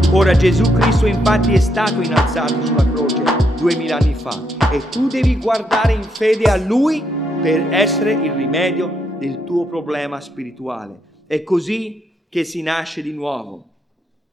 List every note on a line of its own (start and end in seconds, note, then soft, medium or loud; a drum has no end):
0.00 0.29 D#2 medium
0.00 1.52 C#3 medium
0.00 1.53 F#3 medium
0.00 1.54 A#3 medium
0.00 1.52 F4 medium
0.00 djembe bass medium
0.00 shaker medium
0.04 djembe slap medium
0.04 djembe tone soft
0.21 djembe slap medium
0.21 shaker soft
0.34 1.52 A#1 medium
0.34 kick loud
0.34 shaker soft
0.52 djembe tone medium
0.52 shaker soft
0.65 shaker medium
0.82 clap medium
0.82 shaker soft
0.95 kick loud
0.95 shaker soft
1.13 shaker soft
1.26 djembe slap medium
1.26 shaker medium
1.44 djembe slap soft
1.44 shaker soft
1.56 3.99 D#3 medium
1.56 3.99 A#3 medium
1.56 3.99 B3 medium
1.56 3.99 F#4 medium
1.56 kick loud
1.56 shaker soft
1.74 shaker soft
1.87 shaker medium
2.04 shaker soft
2.17 kick loud
2.17 clap medium
2.17 shaker soft
2.36 shaker soft
2.48 shaker medium
2.66 shaker soft
2.79 kick loud
2.79 shaker soft
2.97 shaker soft
3.09 shaker medium
3.27 clap medium
3.27 shaker soft
3.40 kick loud
3.40 shaker soft
3.58 shaker soft
3.71 shaker medium
3.88 shaker soft
4.01 kick loud
4.01 shaker soft
4.19 shaker soft
4.32 shaker medium
4.49 shaker soft
4.62 kick loud
4.62 clap medium
4.62 shaker soft
4.80 shaker soft
4.93 shaker medium
5.11 shaker soft
5.23 kick loud
5.23 shaker soft
5.42 shaker soft
5.55 shaker medium
5.72 clap medium
5.72 shaker soft
5.85 kick loud
5.85 shaker soft
6.03 shaker soft
6.15 shaker medium
6.33 shaker soft
6.45 9.67 D#3 medium
6.45 9.67 F#3 medium
6.45 9.66 G#3 medium
6.45 9.66 C#4 medium
6.45 9.66 F4 medium
6.45 kick medium
6.45 snare medium
6.45 open hi-hat medium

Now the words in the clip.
Ora Gesù Cristo infatti è stato innalzato sulla croce duemila anni fa e tu devi guardare in fede a Lui per essere il rimedio del tuo problema spirituale. È così che si nasce di nuovo.